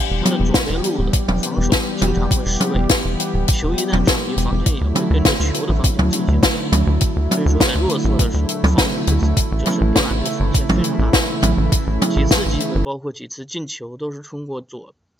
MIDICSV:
0, 0, Header, 1, 4, 480
1, 0, Start_track
1, 0, Tempo, 588235
1, 1885, Time_signature, 4, 2, 24, 8
1, 10484, End_track
2, 0, Start_track
2, 0, Title_t, "Analog synth pad"
2, 0, Program_c, 0, 89
2, 0, Note_on_c, 0, 52, 74
2, 0, Note_on_c, 0, 55, 70
2, 0, Note_on_c, 0, 59, 69
2, 0, Note_on_c, 0, 67, 83
2, 3772, Note_off_c, 0, 55, 0
2, 3772, Note_off_c, 0, 59, 0
2, 3772, Note_off_c, 0, 67, 0
2, 3773, Note_off_c, 0, 52, 0
2, 3805, Note_on_c, 0, 50, 74
2, 3805, Note_on_c, 0, 57, 69
2, 3805, Note_on_c, 0, 64, 88
2, 3806, Note_on_c, 0, 54, 69
2, 7612, Note_off_c, 0, 50, 0
2, 7613, Note_off_c, 0, 54, 0
2, 7645, Note_on_c, 0, 49, 75
2, 7645, Note_on_c, 0, 52, 70
2, 10484, Note_off_c, 0, 49, 0
2, 10484, Note_off_c, 0, 52, 0
2, 10484, Note_off_c, 0, 57, 0
2, 10484, Note_off_c, 0, 64, 0
2, 10484, End_track
3, 0, Start_track
3, 0, Title_t, "Analog synth bass"
3, 0, Program_c, 1, 38
3, 85, Note_on_c, 1, 28, 73
3, 180, Note_off_c, 1, 28, 0
3, 325, Note_on_c, 1, 28, 81
3, 420, Note_off_c, 1, 28, 0
3, 565, Note_on_c, 1, 28, 77
3, 660, Note_off_c, 1, 28, 0
3, 804, Note_on_c, 1, 26, 78
3, 900, Note_off_c, 1, 26, 0
3, 1045, Note_on_c, 1, 28, 77
3, 1140, Note_off_c, 1, 28, 0
3, 1284, Note_on_c, 1, 28, 80
3, 1380, Note_off_c, 1, 28, 0
3, 1645, Note_on_c, 1, 28, 85
3, 1740, Note_off_c, 1, 28, 0
3, 1765, Note_on_c, 1, 28, 74
3, 1860, Note_off_c, 1, 28, 0
3, 2004, Note_on_c, 1, 28, 73
3, 2100, Note_off_c, 1, 28, 0
3, 2245, Note_on_c, 1, 28, 81
3, 2340, Note_off_c, 1, 28, 0
3, 2485, Note_on_c, 1, 28, 80
3, 2580, Note_off_c, 1, 28, 0
3, 2725, Note_on_c, 1, 26, 80
3, 2820, Note_off_c, 1, 26, 0
3, 2965, Note_on_c, 1, 28, 74
3, 3060, Note_off_c, 1, 28, 0
3, 3205, Note_on_c, 1, 28, 82
3, 3300, Note_off_c, 1, 28, 0
3, 3565, Note_on_c, 1, 28, 91
3, 3660, Note_off_c, 1, 28, 0
3, 3685, Note_on_c, 1, 28, 77
3, 3780, Note_off_c, 1, 28, 0
3, 3925, Note_on_c, 1, 38, 76
3, 4020, Note_off_c, 1, 38, 0
3, 4165, Note_on_c, 1, 38, 80
3, 4260, Note_off_c, 1, 38, 0
3, 4405, Note_on_c, 1, 38, 77
3, 4500, Note_off_c, 1, 38, 0
3, 4645, Note_on_c, 1, 33, 79
3, 4740, Note_off_c, 1, 33, 0
3, 4885, Note_on_c, 1, 38, 75
3, 4980, Note_off_c, 1, 38, 0
3, 5125, Note_on_c, 1, 38, 86
3, 5220, Note_off_c, 1, 38, 0
3, 5485, Note_on_c, 1, 38, 88
3, 5580, Note_off_c, 1, 38, 0
3, 5605, Note_on_c, 1, 38, 78
3, 5700, Note_off_c, 1, 38, 0
3, 5845, Note_on_c, 1, 38, 72
3, 5940, Note_off_c, 1, 38, 0
3, 6086, Note_on_c, 1, 38, 83
3, 6180, Note_off_c, 1, 38, 0
3, 6325, Note_on_c, 1, 38, 78
3, 6420, Note_off_c, 1, 38, 0
3, 6565, Note_on_c, 1, 33, 81
3, 6660, Note_off_c, 1, 33, 0
3, 6805, Note_on_c, 1, 38, 75
3, 6900, Note_off_c, 1, 38, 0
3, 7045, Note_on_c, 1, 38, 84
3, 7140, Note_off_c, 1, 38, 0
3, 7405, Note_on_c, 1, 38, 90
3, 7500, Note_off_c, 1, 38, 0
3, 7525, Note_on_c, 1, 38, 73
3, 7620, Note_off_c, 1, 38, 0
3, 7765, Note_on_c, 1, 33, 75
3, 7860, Note_off_c, 1, 33, 0
3, 8005, Note_on_c, 1, 33, 84
3, 8100, Note_off_c, 1, 33, 0
3, 8245, Note_on_c, 1, 33, 78
3, 8340, Note_off_c, 1, 33, 0
3, 8486, Note_on_c, 1, 31, 76
3, 8580, Note_off_c, 1, 31, 0
3, 8726, Note_on_c, 1, 33, 77
3, 8820, Note_off_c, 1, 33, 0
3, 8965, Note_on_c, 1, 33, 82
3, 9060, Note_off_c, 1, 33, 0
3, 9325, Note_on_c, 1, 33, 91
3, 9420, Note_off_c, 1, 33, 0
3, 9446, Note_on_c, 1, 33, 74
3, 9540, Note_off_c, 1, 33, 0
3, 9686, Note_on_c, 1, 33, 73
3, 9780, Note_off_c, 1, 33, 0
3, 9926, Note_on_c, 1, 33, 85
3, 10020, Note_off_c, 1, 33, 0
3, 10165, Note_on_c, 1, 33, 78
3, 10260, Note_off_c, 1, 33, 0
3, 10405, Note_on_c, 1, 31, 76
3, 10484, Note_off_c, 1, 31, 0
3, 10484, End_track
4, 0, Start_track
4, 0, Title_t, "Drums"
4, 207, Note_on_c, 9, 47, 80
4, 208, Note_on_c, 9, 42, 83
4, 289, Note_off_c, 9, 47, 0
4, 290, Note_off_c, 9, 42, 0
4, 443, Note_on_c, 9, 38, 123
4, 445, Note_on_c, 9, 36, 108
4, 447, Note_on_c, 9, 42, 90
4, 524, Note_off_c, 9, 38, 0
4, 526, Note_off_c, 9, 36, 0
4, 529, Note_off_c, 9, 42, 0
4, 684, Note_on_c, 9, 42, 81
4, 766, Note_off_c, 9, 42, 0
4, 924, Note_on_c, 9, 42, 96
4, 925, Note_on_c, 9, 36, 116
4, 1006, Note_off_c, 9, 36, 0
4, 1006, Note_off_c, 9, 42, 0
4, 1048, Note_on_c, 9, 47, 89
4, 1130, Note_off_c, 9, 47, 0
4, 1165, Note_on_c, 9, 42, 78
4, 1247, Note_off_c, 9, 42, 0
4, 1401, Note_on_c, 9, 42, 85
4, 1403, Note_on_c, 9, 38, 112
4, 1405, Note_on_c, 9, 36, 121
4, 1483, Note_off_c, 9, 42, 0
4, 1485, Note_off_c, 9, 38, 0
4, 1486, Note_off_c, 9, 36, 0
4, 1645, Note_on_c, 9, 47, 89
4, 1647, Note_on_c, 9, 42, 78
4, 1727, Note_off_c, 9, 47, 0
4, 1728, Note_off_c, 9, 42, 0
4, 1885, Note_on_c, 9, 36, 118
4, 1889, Note_on_c, 9, 42, 91
4, 1966, Note_off_c, 9, 36, 0
4, 1970, Note_off_c, 9, 42, 0
4, 2125, Note_on_c, 9, 47, 85
4, 2126, Note_on_c, 9, 42, 76
4, 2207, Note_off_c, 9, 47, 0
4, 2208, Note_off_c, 9, 42, 0
4, 2360, Note_on_c, 9, 42, 95
4, 2365, Note_on_c, 9, 36, 114
4, 2365, Note_on_c, 9, 38, 114
4, 2442, Note_off_c, 9, 42, 0
4, 2446, Note_off_c, 9, 36, 0
4, 2446, Note_off_c, 9, 38, 0
4, 2609, Note_on_c, 9, 42, 83
4, 2690, Note_off_c, 9, 42, 0
4, 2838, Note_on_c, 9, 42, 97
4, 2845, Note_on_c, 9, 36, 120
4, 2920, Note_off_c, 9, 42, 0
4, 2926, Note_off_c, 9, 36, 0
4, 3083, Note_on_c, 9, 42, 84
4, 3164, Note_off_c, 9, 42, 0
4, 3209, Note_on_c, 9, 47, 93
4, 3290, Note_off_c, 9, 47, 0
4, 3325, Note_on_c, 9, 36, 127
4, 3325, Note_on_c, 9, 38, 119
4, 3326, Note_on_c, 9, 42, 102
4, 3406, Note_off_c, 9, 36, 0
4, 3406, Note_off_c, 9, 38, 0
4, 3408, Note_off_c, 9, 42, 0
4, 3570, Note_on_c, 9, 42, 77
4, 3652, Note_off_c, 9, 42, 0
4, 3802, Note_on_c, 9, 42, 90
4, 3805, Note_on_c, 9, 36, 122
4, 3883, Note_off_c, 9, 42, 0
4, 3886, Note_off_c, 9, 36, 0
4, 4043, Note_on_c, 9, 42, 74
4, 4043, Note_on_c, 9, 47, 86
4, 4124, Note_off_c, 9, 47, 0
4, 4125, Note_off_c, 9, 42, 0
4, 4283, Note_on_c, 9, 42, 100
4, 4285, Note_on_c, 9, 36, 122
4, 4285, Note_on_c, 9, 38, 127
4, 4364, Note_off_c, 9, 42, 0
4, 4366, Note_off_c, 9, 36, 0
4, 4366, Note_off_c, 9, 38, 0
4, 4524, Note_on_c, 9, 42, 78
4, 4606, Note_off_c, 9, 42, 0
4, 4765, Note_on_c, 9, 36, 123
4, 4766, Note_on_c, 9, 42, 101
4, 4847, Note_off_c, 9, 36, 0
4, 4848, Note_off_c, 9, 42, 0
4, 4887, Note_on_c, 9, 47, 96
4, 4969, Note_off_c, 9, 47, 0
4, 4999, Note_on_c, 9, 42, 85
4, 5081, Note_off_c, 9, 42, 0
4, 5245, Note_on_c, 9, 36, 126
4, 5247, Note_on_c, 9, 38, 125
4, 5247, Note_on_c, 9, 42, 88
4, 5326, Note_off_c, 9, 36, 0
4, 5328, Note_off_c, 9, 42, 0
4, 5329, Note_off_c, 9, 38, 0
4, 5486, Note_on_c, 9, 47, 83
4, 5488, Note_on_c, 9, 42, 77
4, 5568, Note_off_c, 9, 47, 0
4, 5570, Note_off_c, 9, 42, 0
4, 5717, Note_on_c, 9, 42, 89
4, 5725, Note_on_c, 9, 36, 117
4, 5799, Note_off_c, 9, 42, 0
4, 5806, Note_off_c, 9, 36, 0
4, 5967, Note_on_c, 9, 47, 88
4, 5969, Note_on_c, 9, 42, 68
4, 6048, Note_off_c, 9, 47, 0
4, 6051, Note_off_c, 9, 42, 0
4, 6205, Note_on_c, 9, 36, 119
4, 6207, Note_on_c, 9, 38, 123
4, 6208, Note_on_c, 9, 42, 99
4, 6287, Note_off_c, 9, 36, 0
4, 6289, Note_off_c, 9, 38, 0
4, 6290, Note_off_c, 9, 42, 0
4, 6442, Note_on_c, 9, 42, 71
4, 6524, Note_off_c, 9, 42, 0
4, 6684, Note_on_c, 9, 42, 92
4, 6685, Note_on_c, 9, 36, 123
4, 6766, Note_off_c, 9, 36, 0
4, 6766, Note_off_c, 9, 42, 0
4, 6925, Note_on_c, 9, 42, 77
4, 7007, Note_off_c, 9, 42, 0
4, 7050, Note_on_c, 9, 47, 90
4, 7132, Note_off_c, 9, 47, 0
4, 7165, Note_on_c, 9, 36, 117
4, 7165, Note_on_c, 9, 38, 112
4, 7168, Note_on_c, 9, 42, 95
4, 7246, Note_off_c, 9, 36, 0
4, 7247, Note_off_c, 9, 38, 0
4, 7250, Note_off_c, 9, 42, 0
4, 7403, Note_on_c, 9, 42, 79
4, 7485, Note_off_c, 9, 42, 0
4, 7644, Note_on_c, 9, 42, 94
4, 7645, Note_on_c, 9, 36, 116
4, 7726, Note_off_c, 9, 36, 0
4, 7726, Note_off_c, 9, 42, 0
4, 7879, Note_on_c, 9, 42, 71
4, 7889, Note_on_c, 9, 47, 86
4, 7961, Note_off_c, 9, 42, 0
4, 7970, Note_off_c, 9, 47, 0
4, 8124, Note_on_c, 9, 42, 83
4, 8125, Note_on_c, 9, 36, 110
4, 8125, Note_on_c, 9, 38, 118
4, 8205, Note_off_c, 9, 42, 0
4, 8206, Note_off_c, 9, 36, 0
4, 8207, Note_off_c, 9, 38, 0
4, 8366, Note_on_c, 9, 42, 81
4, 8448, Note_off_c, 9, 42, 0
4, 8605, Note_on_c, 9, 36, 121
4, 8606, Note_on_c, 9, 42, 98
4, 8686, Note_off_c, 9, 36, 0
4, 8688, Note_off_c, 9, 42, 0
4, 8726, Note_on_c, 9, 47, 104
4, 8808, Note_off_c, 9, 47, 0
4, 8844, Note_on_c, 9, 42, 72
4, 8925, Note_off_c, 9, 42, 0
4, 9085, Note_on_c, 9, 36, 120
4, 9085, Note_on_c, 9, 38, 114
4, 9089, Note_on_c, 9, 42, 95
4, 9166, Note_off_c, 9, 36, 0
4, 9166, Note_off_c, 9, 38, 0
4, 9170, Note_off_c, 9, 42, 0
4, 9323, Note_on_c, 9, 47, 90
4, 9329, Note_on_c, 9, 42, 73
4, 9404, Note_off_c, 9, 47, 0
4, 9411, Note_off_c, 9, 42, 0
4, 9565, Note_on_c, 9, 36, 112
4, 9565, Note_on_c, 9, 42, 82
4, 9646, Note_off_c, 9, 36, 0
4, 9647, Note_off_c, 9, 42, 0
4, 9806, Note_on_c, 9, 42, 77
4, 9806, Note_on_c, 9, 47, 98
4, 9887, Note_off_c, 9, 47, 0
4, 9888, Note_off_c, 9, 42, 0
4, 10044, Note_on_c, 9, 38, 119
4, 10045, Note_on_c, 9, 36, 107
4, 10048, Note_on_c, 9, 42, 99
4, 10125, Note_off_c, 9, 38, 0
4, 10126, Note_off_c, 9, 36, 0
4, 10130, Note_off_c, 9, 42, 0
4, 10284, Note_on_c, 9, 42, 74
4, 10365, Note_off_c, 9, 42, 0
4, 10484, End_track
0, 0, End_of_file